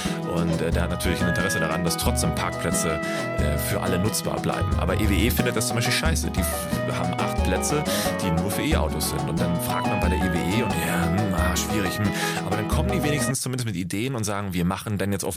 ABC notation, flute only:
X:1
M:4/4
L:1/16
Q:1/4=90
K:E
V:1 name="Flute"
z6 B c3 d f3 e2- | e12 z4 | [K:B] z6 e =d ^d e f =g ^g =g f e | d =A z8 b g =a c f a |
g f e =d ^d F B d e G z4 d2 |]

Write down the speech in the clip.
und äh, der hat natürlich ein Interesse daran, dass trotzdem Parkplätze äh, für alle nutzbar bleiben. Aber EWE e findet das zum Beispiel scheiße. Die haben acht Plätze, die nur für E-Autos sind. Und dann fragt man bei der EWE e und ja, hm, ah, schwierig. Hm. Aber dann kommen die wenigstens zumindest mit Ideen und sagen, wir machen dann jetzt auf